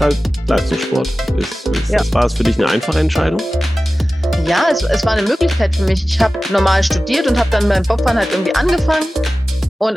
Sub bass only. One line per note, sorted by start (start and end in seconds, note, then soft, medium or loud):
0.00 0.30 A1 medium
0.34 0.65 A1 loud
1.05 1.23 E1 loud
1.28 1.38 A1 loud
1.66 2.18 A1 medium
2.22 2.53 A1 loud
2.92 3.10 D2 loud
3.15 3.26 D2 loud
3.53 4.05 D2 medium
4.09 4.40 D2 loud
4.80 4.98 A1 loud
5.03 5.13 D2 loud
5.41 5.93 D2 medium
5.97 6.28 D2 loud
6.58 6.64 D2 medium
6.67 6.85 D2 loud
6.90 7.01 C2 loud
7.28 7.80 C2 medium
7.84 8.15 C2 loud
8.55 8.73 G1 loud
8.78 8.88 C2 loud
9.16 9.68 C2 medium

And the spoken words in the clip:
halt Leistungssport. Ist, ist ja. das war es für dich eine einfache Entscheidung? Ja, es, es war eine Möglichkeit für mich. Ich habe normal studiert und habe dann beim Bobfahren halt irgendwie angefangen. Und